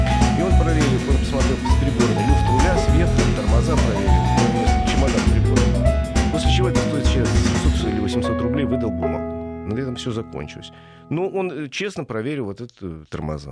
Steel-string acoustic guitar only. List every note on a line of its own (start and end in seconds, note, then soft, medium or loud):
0.07 0.19 E3 soft
0.07 0.19 G#3 soft
0.07 0.20 B3 medium
0.07 0.20 E4 medium
0.19 0.38 E2 medium
0.19 0.38 B2 medium
0.19 0.38 E3 medium
0.19 0.39 G#3 medium
0.19 0.38 B3 medium
0.19 0.36 E4 medium
0.37 0.50 E3 soft
0.37 0.50 G#3 medium
0.37 0.49 B3 medium
0.37 0.50 E4 medium
0.49 0.68 B2 medium
0.49 0.68 F#3 medium
0.49 0.68 B3 medium
0.49 0.67 D#4 medium
0.49 0.65 F#4 medium
0.67 0.78 B3 soft
0.67 0.79 D#4 soft
0.67 0.79 F#4 medium
0.78 0.97 B2 medium
0.78 0.98 F#3 medium
0.78 0.98 B3 medium
0.78 0.97 D#4 medium
0.78 0.96 F#4 medium
0.97 1.09 B3 medium
0.97 1.10 D#4 medium
0.97 1.09 F#4 medium
1.08 1.27 F#3 medium
1.08 1.28 B3 medium
1.08 1.27 D#4 medium
1.08 1.25 F#4 medium
1.26 1.38 B3 medium
1.26 1.39 D#4 medium
1.26 1.39 F#4 medium
1.38 1.57 B2 loud
1.38 1.57 F#3 medium
1.38 1.58 B3 loud
1.38 1.56 D#4 loud
1.38 1.54 F#4 loud
1.56 1.69 B3 medium
1.56 1.69 D#4 medium
1.56 1.68 F#4 medium
1.68 1.87 A2 medium
1.68 1.87 E3 medium
1.68 1.87 A3 medium
1.68 1.87 C#4 medium
1.68 1.85 E4 medium
1.87 1.98 A3 soft
1.87 1.98 C#4 soft
1.87 1.99 E4 medium
1.98 2.16 A2 medium
1.98 2.17 E3 medium
1.98 2.17 A3 medium
1.98 2.16 C#4 medium
1.98 2.15 E4 medium
2.16 2.28 A3 soft
2.16 2.29 C#4 medium
2.16 2.28 E4 medium
2.28 2.46 E3 medium
2.28 2.47 A3 medium
2.28 2.45 C#4 medium
2.28 2.44 E4 medium
2.45 2.57 A3 soft
2.45 2.57 C#4 soft
2.45 2.58 E4 medium
2.56 2.75 A2 loud
2.56 2.76 E3 medium
2.56 2.76 A3 medium
2.56 2.75 C#4 medium
2.56 2.73 E4 medium
2.74 2.88 A3 medium
2.74 2.88 C#4 medium
2.74 2.87 E4 medium
2.87 3.06 E2 medium
2.87 3.06 B2 medium
2.87 3.06 E3 medium
2.87 3.06 G#3 medium
2.87 3.05 B3 medium
2.87 3.03 E4 medium
3.04 3.17 E3 soft
3.04 3.17 G#3 soft
3.04 3.18 B3 medium
3.04 3.17 E4 medium
3.17 3.35 E2 medium
3.17 3.36 B2 medium
3.17 3.36 E3 medium
3.17 3.36 G#3 medium
3.17 3.35 B3 medium
3.17 3.33 E4 loud
3.35 3.45 E3 medium
3.35 3.46 G#3 medium
3.35 3.47 B3 medium
3.35 3.47 E4 medium
3.46 3.65 E3 medium
3.46 3.66 G#3 medium
3.46 3.64 B3 medium
3.46 3.63 E4 medium
3.64 3.76 E3 soft
3.64 3.77 G#3 medium
3.64 3.77 B3 medium
3.64 3.77 E4 medium
3.76 3.95 E2 medium
3.76 3.95 B2 medium
3.76 3.95 E3 medium
3.76 3.96 G#3 medium
3.76 3.95 B3 loud
3.76 3.93 E4 loud
3.94 4.07 E3 medium
3.94 4.08 G#3 soft
3.94 4.07 B3 medium
3.94 4.07 E4 medium
4.07 4.25 B2 medium
4.07 4.25 F#3 medium
4.07 4.26 B3 medium
4.07 4.24 D#4 medium
4.07 4.22 F#4 medium
4.24 4.36 B3 soft
4.24 4.37 D#4 medium
4.24 4.36 F#4 medium
4.36 4.55 B2 medium
4.36 4.55 F#3 medium
4.36 4.55 B3 medium
4.36 4.54 D#4 medium
4.36 4.53 F#4 medium
4.54 4.65 B3 medium
4.54 4.66 D#4 medium
4.54 4.66 F#4 medium
4.65 4.84 F#3 medium
4.65 4.84 B3 medium
4.65 4.84 D#4 medium
4.65 4.82 F#4 medium
4.83 4.95 B3 soft
4.83 4.96 D#4 medium
4.83 4.96 F#4 medium
4.95 5.14 B2 medium
4.95 5.14 F#3 medium
4.95 5.14 B3 medium
4.95 5.14 D#4 loud
4.95 5.12 F#4 medium
5.13 5.26 B3 medium
5.13 5.26 D#4 medium
5.13 5.26 F#4 medium
5.25 5.44 E2 medium
5.25 5.44 B2 medium
5.25 5.45 E3 medium
5.25 5.45 B3 medium
5.25 5.43 E4 medium
5.25 5.42 G#4 loud
5.43 5.54 E3 soft
5.43 5.55 B3 soft
5.43 5.56 E4 soft
5.43 5.56 G#4 medium
5.55 5.73 E3 medium
5.55 5.74 B3 medium
5.55 5.73 E4 medium
5.55 5.72 G#4 medium
5.73 5.86 E3 soft
5.73 5.86 B3 soft
5.73 5.86 E4 medium
5.73 5.85 G#4 medium
5.86 6.04 E2 medium
5.86 6.04 B2 medium
5.86 6.04 E3 medium
5.86 6.04 B3 medium
5.86 6.04 E4 loud
5.86 6.02 G#4 medium
6.03 6.14 E3 soft
6.03 6.15 B3 soft
6.03 6.16 E4 medium
6.03 6.15 G#4 medium
6.15 6.33 E3 medium
6.15 6.34 B3 medium
6.15 6.32 E4 medium
6.15 6.31 G#4 medium
6.33 6.45 E3 soft
6.33 6.45 B3 soft
6.33 6.45 E4 medium
6.33 6.45 G#4 medium
6.45 6.63 B2 medium
6.45 6.64 F#3 medium
6.45 6.64 B3 medium
6.45 6.63 D#4 medium
6.45 6.62 F#4 medium
6.63 6.74 B3 soft
6.63 6.75 D#4 medium
6.63 6.75 F#4 soft
6.74 6.92 F#3 medium
6.74 6.93 B3 medium
6.74 6.92 D#4 medium
6.74 6.91 F#4 medium
6.92 7.04 B3 soft
6.92 7.05 D#4 medium
6.92 7.04 F#4 medium
7.04 7.23 B2 medium
7.04 7.23 F#3 medium
7.04 7.23 B3 medium
7.04 7.22 D#4 medium
7.04 7.21 F#4 medium
7.22 7.34 B3 soft
7.22 7.35 D#4 soft
7.22 7.34 F#4 medium
7.33 7.52 F#3 medium
7.33 7.53 B3 medium
7.33 7.52 D#4 medium
7.33 7.50 F#4 medium
7.51 7.66 B3 medium
7.51 7.65 D#4 medium
7.51 7.64 F#4 medium
7.61 11.52 E2 medium
7.61 11.53 B2 medium
7.67 11.55 E3 medium
7.67 11.56 B3 medium
7.67 11.57 E4 medium
7.73 11.58 G#4 medium